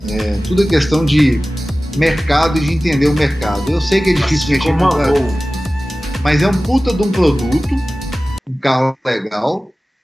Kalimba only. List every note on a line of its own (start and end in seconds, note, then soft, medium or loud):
0.20 0.33 A3 medium
0.45 0.52 F#4 medium
0.58 0.69 A3 medium
0.83 0.93 B3 medium
1.07 1.14 F#3 loud
1.19 1.31 B3 medium
1.44 1.57 A3 loud
1.69 1.81 A3 medium
1.94 2.01 F#4 medium
2.07 2.17 A3 medium
2.32 2.42 B3 medium
2.57 2.63 F#3 loud
2.68 2.80 B3 medium
2.93 3.06 A3 loud
3.18 3.30 A3 medium
3.43 3.50 F#4 medium
3.56 3.66 A3 medium
3.81 3.91 B3 medium
4.05 4.11 F#3 loud
4.17 4.29 B3 medium
4.42 4.54 A3 loud
4.66 4.79 A3 medium
4.91 4.98 F#4 medium
5.05 5.15 A3 medium
5.29 5.40 B3 medium
5.54 5.60 F#3 loud
5.65 5.77 B3 medium
5.90 6.03 A3 loud
6.15 6.28 A3 medium
6.41 6.47 F#4 medium
6.54 6.64 A3 medium
6.78 6.89 B3 medium
7.03 7.09 F#4 medium
7.15 7.26 A3 medium
7.39 7.52 A3 medium
7.64 7.76 B3 medium
7.89 8.01 A3 loud
8.14 8.26 A3 medium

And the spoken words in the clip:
É, tudo é questão de mercado e de entender o mercado. Eu sei que é difícil assim mexer com o Volvo. mas é um puta de um produto, um carro legal.